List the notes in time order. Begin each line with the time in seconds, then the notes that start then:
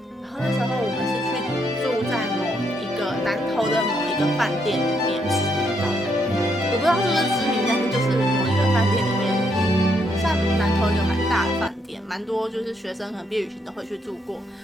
0.39 C3 G3 E4 G4 C5 E5
0.67 G3 E4 G4 C5
0.82 G5
0.94 C3 G3 E4 G4 C5 A5
1.21 G3 E4 G4 C5
1.36 G5
1.48 C3 F3 D4 A4 D5 F5
1.62 E5
1.76 F3 D4 A4 D5
1.90 F5
2.03 B2 F3 D4 G4 D5 G5
2.30 F3 D4 G4 D5
2.43 E5
2.56 B2 F3 D4 G4 D5
2.84 F3 D4 G4 D5
3.10 C3 E3 E4 G4 C5
3.37 E3 E4 G4 C5
3.63 D3 F3 D4 F4 B4 B5
3.90 F3 D4 F4 B4 A5
4.18 D3 F3 D4 F4 B4 G5
4.44 F3 D4 F4 B4
4.59 F5
4.71 C3 E3 E4 G4 C5 G5
4.98 E3 E4 G4 C5 A5
5.24 G2 F3 D4 G4 B4 G5
5.51 F3 D4 G4 B4
5.65 F5
5.77 G2 F3 D4 G4 B4 E5
6.04 F3 D4 G4 B4 D5
6.31 G2 F3 D4 G4 B4 F5
6.58 F3 D4 G4 B4 E5
6.73 F5
6.86 B2 G3 D4 G4 D5 G5
7.13 B3
7.39 A3 B3 F#4 D5
7.67 G3 D6
7.93 C3 E4 C5 C6
8.20 A5
8.46 G2 G3 E4 G4 B5
8.74 D4
9.01 B2 G3 G4
9.27 G5
9.54 F#2 A3 D4 F#4 D5 A5
10.08 E2 G3 E4 G4 B4 E5
10.50 G5
10.63 A5
11.05 G5
11.17 G3 E4 G4 B4 B5
11.44 C5 E5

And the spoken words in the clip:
然后那时候我们是去住在某一个南头的某一个饭店里面，知名大饭店。我不知道是不是知名，但是就是某一个饭店里面，算南头一个蛮大的饭店，蛮多就是学生和毕业旅行都会去住过。